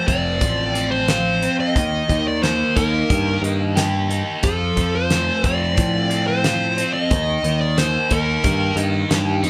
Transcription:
0.00 0.41 F3 medium
0.00 1.42 A3 medium
0.08 0.41 F1 medium
0.08 0.73 C4 medium
0.08 0.91 D5 medium
0.08 kick medium
0.08 closed hi-hat medium
0.41 1.47 A1 medium
0.41 1.74 F3 medium
0.41 kick loud
0.41 closed hi-hat medium
0.74 1.41 C4 medium
0.74 closed hi-hat medium
0.91 1.55 C5 medium
1.08 1.76 F4 medium
1.08 snare loud
1.08 closed hi-hat medium
1.42 1.76 C4 medium
1.42 closed hi-hat medium
1.60 2.27 D#5 loud
1.75 2.02 D#2 medium
1.75 2.07 D#3 medium
1.75 kick medium
1.75 closed hi-hat medium
2.09 2.62 D#2 medium
2.09 3.09 D#3 medium
2.09 kick medium
2.09 closed hi-hat medium
2.28 2.43 D5 medium
2.43 4.10 A#3 medium
2.43 2.77 C5 medium
2.43 snare loud
2.43 closed hi-hat medium
2.76 3.03 D#2 medium
2.76 3.42 D#4 medium
2.76 3.40 A#4 medium
2.76 kick medium
2.76 snare soft
2.76 closed hi-hat medium
3.10 3.36 G2 medium
3.10 4.44 D#3 medium
3.10 kick loud
3.10 closed hi-hat medium
3.42 4.21 G2 medium
3.42 4.08 D#4 medium
3.42 closed hi-hat medium
3.75 4.43 G4 medium
3.75 snare loud
3.75 closed hi-hat medium
4.10 4.43 D#4 medium
4.10 closed hi-hat medium
4.43 4.70 F2 medium
4.43 4.76 F3 medium
4.43 4.95 A4 medium
4.43 kick loud
4.43 closed hi-hat medium
4.77 5.29 F2 medium
4.77 5.76 F3 medium
4.77 kick medium
4.77 closed hi-hat medium
4.95 5.41 C5 medium
5.10 6.78 A3 medium
5.10 snare loud
5.10 closed hi-hat medium
5.43 5.78 F2 medium
5.43 6.09 C4 medium
5.43 6.27 D5 medium
5.43 kick medium
5.43 closed hi-hat medium
5.77 6.83 A2 medium
5.77 7.11 F3 medium
5.77 kick loud
5.77 closed hi-hat medium
6.11 6.76 C4 medium
6.11 closed hi-hat medium
6.28 6.93 C5 medium
6.44 7.11 F4 medium
6.44 snare loud
6.44 closed hi-hat medium
6.78 7.11 C4 medium
6.78 closed hi-hat medium
6.93 7.60 D#5 medium
7.11 7.37 D#2 medium
7.11 7.43 D#3 medium
7.11 kick loud
7.11 closed hi-hat medium
7.44 7.96 D#2 medium
7.44 8.43 D#3 medium
7.44 closed hi-hat medium
7.61 7.78 D5 medium
7.77 9.44 A#3 medium
7.77 8.13 C5 medium
7.77 snare loud
7.77 closed hi-hat medium
8.10 8.37 D#2 medium
8.10 8.76 D#4 medium
8.10 8.75 A#4 medium
8.10 kick medium
8.10 closed hi-hat medium
8.44 8.70 G2 medium
8.44 9.50 D#3 medium
8.44 kick loud
8.44 closed hi-hat medium
8.76 9.03 G2 medium
8.76 9.42 D#4 medium
8.76 closed hi-hat medium
9.10 9.41 G2 medium
9.10 9.50 G4 medium
9.10 snare loud
9.10 closed hi-hat medium
9.44 9.50 F2 medium
9.44 9.50 D#4 medium
9.44 closed hi-hat soft

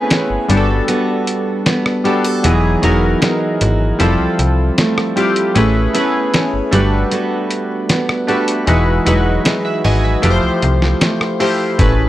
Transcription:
0.00 0.49 A3 medium
0.00 0.51 A3 medium
0.00 0.49 B3 medium
0.00 0.51 C4 medium
0.00 0.53 C#4 medium
0.00 0.51 E4 medium
0.00 0.50 G#4 loud
0.00 0.57 G#4 medium
0.00 0.50 B4 medium
0.00 0.89 B4 medium
0.10 0.57 C#4 medium
0.10 snare loud
0.10 closed hi-hat medium
0.30 0.38 G1 soft
0.48 0.81 G1 loud
0.48 1.73 G3 medium
0.48 2.52 G3 medium
0.48 1.74 B3 medium
0.48 1.74 D4 medium
0.48 1.74 F#4 medium
0.48 0.56 G4 medium
0.48 closed hi-hat medium
0.57 1.78 A4 medium
0.88 1.66 B3 medium
0.88 2.52 F#4 medium
0.88 2.04 A4 medium
0.88 closed hi-hat medium
1.27 closed hi-hat medium
1.66 2.52 B3 medium
1.66 snare loud
1.66 closed hi-hat medium
1.86 cross-stick medium
2.04 2.34 G3 medium
2.04 2.34 B3 medium
2.04 2.35 D4 medium
2.04 2.35 F#4 medium
2.04 2.25 G4 medium
2.04 2.35 A4 medium
2.04 closed hi-hat soft
2.24 2.52 A4 medium
2.24 closed hi-hat medium
2.43 2.76 E1 loud
2.43 4.00 E3 medium
2.43 2.73 F#3 medium
2.43 2.73 B3 medium
2.43 2.74 D#4 medium
2.43 2.74 E4 medium
2.43 2.74 G#4 medium
2.43 closed hi-hat medium
2.82 3.15 E1 loud
2.82 3.99 F#3 medium
2.82 3.21 G#3 medium
2.82 4.00 B3 medium
2.82 4.00 D#4 medium
2.82 4.08 D#4 medium
2.82 3.99 E4 medium
2.82 3.60 F#4 medium
2.82 4.01 A#4 medium
2.82 closed hi-hat medium
3.22 4.08 G#3 medium
3.22 snare loud
3.22 closed hi-hat medium
3.61 3.93 G#1 loud
3.61 4.08 F#4 medium
3.61 closed hi-hat medium
3.99 4.16 F1 loud
3.99 5.64 F3 medium
3.99 4.93 G3 medium
3.99 4.93 C4 medium
3.99 4.93 E4 medium
3.99 4.94 F4 medium
3.99 4.94 A4 medium
3.99 closed hi-hat medium
4.20 4.27 C2 soft
4.39 4.71 C2 medium
4.39 closed hi-hat medium
4.78 5.55 A3 medium
4.78 snare loud
4.78 closed hi-hat medium
4.98 cross-stick loud
5.16 5.46 G3 medium
5.16 5.46 C4 medium
5.16 5.46 E4 medium
5.16 5.47 F4 medium
5.16 5.64 G4 medium
5.16 5.47 G4 medium
5.16 closed hi-hat soft
5.36 closed hi-hat medium
5.55 5.88 A1 loud
5.55 5.85 A3 medium
5.55 6.72 A3 medium
5.55 5.85 C#4 medium
5.55 5.85 E4 medium
5.55 5.85 G#4 medium
5.55 5.86 B4 medium
5.55 closed hi-hat medium
5.93 6.70 A3 medium
5.93 6.01 B3 medium
5.93 6.33 C#4 medium
5.93 6.72 E4 medium
5.93 6.73 G#4 medium
5.93 6.81 G#4 medium
5.93 6.72 B4 medium
5.93 7.13 B4 medium
5.93 closed hi-hat medium
6.00 6.76 C#4 medium
6.34 6.80 C#4 medium
6.34 snare loud
6.34 closed hi-hat medium
6.54 6.61 G1 medium
6.71 7.05 G1 loud
6.71 8.75 G3 medium
6.71 7.97 A3 medium
6.71 7.97 D4 medium
6.71 7.97 F#4 medium
6.71 7.97 G4 medium
6.71 7.98 B4 medium
6.71 closed hi-hat medium
7.11 7.89 B3 medium
7.11 8.76 F#4 medium
7.11 8.28 A4 medium
7.11 closed hi-hat medium
7.50 closed hi-hat medium
7.89 8.75 B3 medium
7.89 snare loud
7.89 closed hi-hat medium
8.09 cross-stick medium
8.27 8.57 A3 medium
8.27 8.58 D4 medium
8.27 8.58 F#4 medium
8.27 8.58 G4 medium
8.27 8.75 A4 medium
8.27 8.58 B4 medium
8.27 closed hi-hat soft
8.48 closed hi-hat medium
8.67 9.00 E1 loud
8.67 10.23 E3 medium
8.67 8.96 G#3 medium
8.67 8.97 D#4 medium
8.67 8.97 E4 medium
8.67 8.97 F#4 medium
8.67 8.97 B4 medium
8.67 closed hi-hat medium
9.05 9.39 E1 loud
9.05 9.12 F#3 medium
9.05 9.44 G#3 medium
9.05 10.23 D#4 medium
9.05 10.31 D#4 medium
9.05 10.21 E4 medium
9.05 10.24 F#4 medium
9.05 9.83 F#4 medium
9.05 9.46 B4 medium
9.05 closed hi-hat medium
9.12 10.26 G#3 medium
9.45 10.31 G#3 medium
9.45 snare loud
9.45 closed hi-hat medium
9.65 9.84 B4 medium
9.65 9.83 E5 medium
9.84 10.17 G#1 loud
9.84 10.31 F#4 medium
9.84 10.03 D#5 medium
9.84 10.03 G#5 medium
9.84 open hi-hat medium
10.04 10.23 B4 medium
10.04 10.41 E5 medium
10.22 10.39 F1 loud
10.22 11.87 F3 medium
10.22 11.16 A3 medium
10.22 11.16 E4 medium
10.22 11.17 F4 medium
10.22 11.17 G4 medium
10.22 10.30 B4 medium
10.22 closed hi-hat medium
10.30 11.20 C5 loud
10.43 10.51 C2 soft
10.62 10.95 C2 medium
10.62 closed hi-hat medium
10.82 snare medium
11.01 11.79 A3 medium
11.01 snare loud
11.01 closed hi-hat medium
11.21 cross-stick loud
11.40 11.69 A3 medium
11.40 11.69 E4 medium
11.40 11.70 F4 medium
11.40 11.87 G4 medium
11.40 11.70 G4 medium
11.40 11.70 C5 medium
11.40 open hi-hat medium
11.78 12.08 A1 loud
11.78 12.08 A3 medium
11.78 12.08 C#4 medium
11.78 12.08 E4 medium
11.78 12.08 G#4 medium
11.78 12.08 B4 loud
11.78 kick loud
11.78 closed hi-hat medium

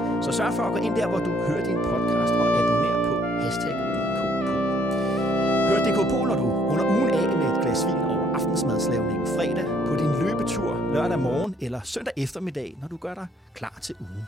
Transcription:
0.00 3.66 A#1 medium
0.00 3.44 F3 medium
0.00 3.44 A#3 medium
0.00 3.54 D4 medium
0.00 0.84 A#4 medium
0.83 1.78 C5 medium
1.76 3.21 D5 loud
3.22 3.70 F5 medium
3.68 7.33 C2 medium
3.68 8.65 E3 medium
3.68 7.60 G3 medium
3.68 9.63 C4 medium
3.68 4.43 E5 loud
4.42 5.19 D5 medium
5.18 6.39 E5 loud
6.66 7.17 C5 loud
7.16 7.65 A#4 medium
7.64 9.68 D2 medium
7.64 11.44 F3 medium
7.64 8.62 A4 medium
8.62 11.44 D3 medium
8.62 9.68 C5 medium
9.66 11.44 A#1 medium
9.66 11.44 A#3 medium
9.66 10.46 D5 medium
10.46 11.29 A#4 medium
11.28 11.44 A4 medium

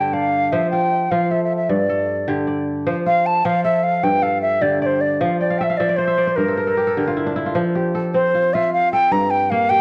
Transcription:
0.00 0.58 G2 medium
0.00 0.58 D3 medium
0.00 0.29 F4 medium
0.00 1.36 G4 medium
0.00 0.87 A4 soft
0.08 0.15 G5 medium
0.13 1.24 D5 medium
0.13 0.53 F5 medium
0.52 1.10 F3 medium
0.52 1.71 C5 medium
0.52 0.70 E5 medium
0.71 1.11 F4 medium
0.71 1.12 G5 medium
1.11 1.75 F3 medium
1.11 2.63 F4 medium
1.11 1.32 F5 medium
1.31 1.89 A4 medium
1.31 1.43 E5 medium
1.44 1.55 E5 medium
1.56 1.71 E5 medium
1.69 2.92 G2 medium
1.69 2.28 D5 medium
1.89 3.21 A4 medium
2.28 2.92 D3 medium
2.28 3.69 G4 medium
2.47 3.58 D5 medium
2.87 3.44 F3 medium
2.87 4.06 C5 medium
3.06 3.45 F4 medium
3.06 3.28 F5 medium
3.26 3.47 A5 medium
3.45 4.09 F3 medium
3.45 4.97 F4 medium
3.45 3.63 F5 medium
3.64 4.22 A4 medium
3.64 3.85 E5 medium
3.83 4.05 F5 medium
4.03 5.26 G2 medium
4.03 4.24 G5 medium
4.23 5.54 A4 medium
4.23 4.41 F5 medium
4.42 4.63 E5 medium
4.61 5.26 D3 medium
4.61 6.03 G4 medium
4.61 4.81 D5 medium
4.82 5.88 D5 medium
4.82 4.87 D5 medium
4.86 5.02 C5 medium
5.01 5.22 D5 medium
5.21 5.79 F3 medium
5.21 5.40 F5 medium
5.40 5.60 D5 medium
5.40 6.34 G5 medium
5.50 5.69 F5 medium
5.58 5.79 E5 medium
5.58 5.64 G5 medium
5.63 5.79 E5 medium
5.70 6.13 F5 medium
5.77 6.43 F3 medium
5.77 5.98 D5 medium
5.77 6.07 E5 medium
5.89 6.17 D5 medium
5.96 6.38 C5 medium
5.96 6.27 C5 medium
6.07 7.14 E5 medium
6.18 7.28 D5 medium
6.27 7.46 C5 medium
6.36 7.61 G2 medium
6.36 7.35 A#4 medium
6.36 6.57 A#4 medium
6.48 6.67 A4 medium
6.57 6.93 A#4 medium
6.67 6.87 A4 medium
6.77 6.97 G4 medium
6.87 7.94 A4 medium
6.97 7.61 D3 medium
6.97 7.75 G4 medium
7.08 7.42 F4 medium
7.17 7.36 E4 medium
7.27 8.95 D4 medium
7.36 7.61 E4 medium
7.46 8.34 F4 medium
7.55 8.78 F3 medium
7.75 9.17 G4 medium
7.95 8.92 A4 medium
8.14 9.81 C4 medium
8.14 8.55 C5 medium
8.34 8.54 F4 medium
8.53 9.81 F4 medium
8.53 8.73 E5 medium
8.74 8.91 F5 medium
8.93 9.57 A4 medium
8.93 9.14 G5 medium
9.11 9.81 G2 medium
9.11 9.32 A#5 medium
9.30 9.52 G5 medium
9.50 9.81 A#3 medium
9.50 9.71 F5 medium
9.69 9.81 G4 medium
9.69 9.81 G5 loud

